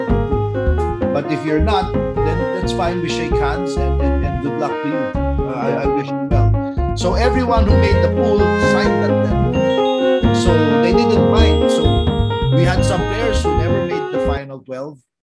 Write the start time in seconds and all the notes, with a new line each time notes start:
Already playing: A#4
0.07 G#1 A#3 G#4, frame drum
0.31 G#1 G#4
0.54 C4 F#4
0.66 D#2
0.78 F4 G#4
0.89 G#2
1.01 C4, frame drum
1.25 D#4 F4
1.47 D#4 G#4
1.59 D#2
1.71 G#4
1.82 G#1
1.94 C4, frame drum
2.16 G#1 G#4 A#4
2.39 C4
2.62 A#1 A#3 F4
2.85 A#1 A#4
3.09 A#3
3.31 A#1 G#4
3.55 C#4
3.77 C#2 F4
4.00 C#4 F4
4.23 F2 F4
4.34 A#2
4.46 A#3
4.69 D#4 A#4
4.92 C4
5.15 C#2 C#4
5.38 C#3 G#4
5.62 A#3
5.84 C#3 G#4
6.08 C#4
6.31 G#1 F4
6.54 C#4
6.77 C#2 F4
6.88 G#1
7.01 A#3
7.12 C#2
7.24 G#4
7.34 F2
7.48 C4
7.57 D#2
7.68 F2 G#3 C4 A#4 C8, frame drum
7.91 F2 C5
8.16 C4 G#4
8.38 F2 G#4 C5
8.62 C4, frame drum
8.84 G#2 F4 A#4
9.09 C4 G#4
9.30 C2 F4
9.42 F3
9.47 B3
9.54 C4 A#4 F7, frame drum
9.70 G#7
9.77 G#4
9.85 A#7
10.00 C4 F#4
10.21 G#2 A#3, frame drum
10.26 F4
10.46 G#2 D#4 A#4
10.70 A#3
10.92 G#2 G#4
11.16 C4, frame drum
11.37 D#2 D#4 G#7, frame drum
11.61 C4
11.82 G#2 F4 A#7
11.96 D#2
12.07 A#3, frame drum
12.19 G#2
12.30 A#4
12.42 C3
12.52 C4
12.64 D#2
12.76 G#1 C4 D#4 F7, frame drum
12.98 G#1 G#4
13.21 C4
13.33 D#2
13.44 F4 G#4
13.56 G#2
13.68 C4, frame drum
13.91 F#4 G#4, frame drum
14.14 C4 G#4, frame drum
14.25 D#2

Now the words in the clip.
of the pool. But if you're not, then that's fine. We shake hands and and, and good luck to you. Uh, yeah. I, I wish you well. So everyone who made the pool signed that letter. So they didn't mind. So we had some players who never made the final 12